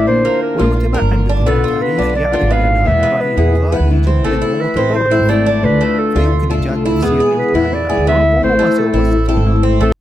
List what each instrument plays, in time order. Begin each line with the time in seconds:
Already playing: cuban tres D4
0.06 upright bass A#1, steel-string acoustic guitar D3 A#3 D4 F4, clarinet C5
0.25 cuban tres A#3
0.42 clarinet A#4
0.58 upright bass A#1, steel-string acoustic guitar A#3 D4 F4, cuban tres F4
0.76 muted steel-string acoustic guitar stroke
0.93 steel-string acoustic guitar A#3 D4 F4, cuban tres A#4
1.02 upright bass G1
1.11 steel-string acoustic guitar D3 A#3 D4 F4
1.29 cuban tres D4
1.45 upright bass B1, steel-string acoustic guitar B2 D3 B3 D4 F4, cuban tres B3, clarinet A4
1.64 cuban tres F4
1.82 clarinet B4
1.97 upright bass B1, steel-string acoustic guitar D3 B3 D4 F4, cuban tres D4
2.15 clarinet D5, muted steel-string acoustic guitar stroke
2.32 steel-string acoustic guitar D3 B3 D4 F4, cuban tres F4
2.42 upright bass G#1
2.50 steel-string acoustic guitar D3 B3 D4 F4, cuban tres B3, clarinet F5
2.84 upright bass E2, steel-string acoustic guitar B2 E3 G#3 B3 E4, clarinet E5
3.03 cuban tres B3
3.21 clarinet B4
3.36 upright bass E2, steel-string acoustic guitar E3 G#3 B3 E4, cuban tres G#4
3.55 muted steel-string acoustic guitar stroke
3.72 steel-string acoustic guitar E3 G#3 B3 E4, cuban tres B4
3.80 upright bass D2
3.89 steel-string acoustic guitar E3 G#3 B3 E4
4.07 cuban tres C4
4.24 upright bass A1, steel-string acoustic guitar E3 A3 C4 E4, cuban tres A3, clarinet A4
4.42 cuban tres E4
4.61 clarinet B4
4.76 upright bass A1, steel-string acoustic guitar A3 C4 E4, cuban tres C4
4.94 clarinet C5, muted steel-string acoustic guitar stroke
5.10 steel-string acoustic guitar A3 C4 E4, cuban tres E4
5.19 upright bass G#1
5.28 steel-string acoustic guitar E3 A3 C4 E4, cuban tres A3, clarinet D5
5.46 cuban tres D4
5.62 upright bass D2, steel-string acoustic guitar D3 A3 D4 F4, clarinet B4
5.81 cuban tres A3
5.99 clarinet A4
6.15 upright bass D2, steel-string acoustic guitar A3 D4 F4, cuban tres F4
6.32 muted steel-string acoustic guitar stroke
6.50 steel-string acoustic guitar A3 D4 F4, cuban tres A4
6.58 upright bass C2
6.67 steel-string acoustic guitar D3 A3 D4 F4
6.85 cuban tres E4
7.02 upright bass E2, steel-string acoustic guitar B2 E3 G#3 B3 E4, cuban tres B3, clarinet G#4
7.20 cuban tres G#4
7.39 clarinet B4
7.54 upright bass E2, steel-string acoustic guitar E3 G#3 B3 E4, cuban tres E4
7.72 clarinet D5, muted steel-string acoustic guitar stroke
7.89 steel-string acoustic guitar E3 G#3 B3 E4, cuban tres G#4
7.97 upright bass D2
8.07 steel-string acoustic guitar E3 G#3 B3 E4, cuban tres B3, clarinet E5
8.41 upright bass A1, steel-string acoustic guitar E3 A3 C4 E4, clarinet C5
8.59 cuban tres A3
8.78 clarinet A4
8.93 upright bass A1, steel-string acoustic guitar A3 C4 E4, cuban tres E4
9.10 muted steel-string acoustic guitar stroke
9.28 steel-string acoustic guitar A3 C4 E4, cuban tres A4
9.37 upright bass G#1
9.44 steel-string acoustic guitar E3 A3 C4 E4
9.63 cuban tres C4
9.80 upright bass A1, steel-string acoustic guitar E3 A3 C4 E4, cuban tres A3, clarinet A4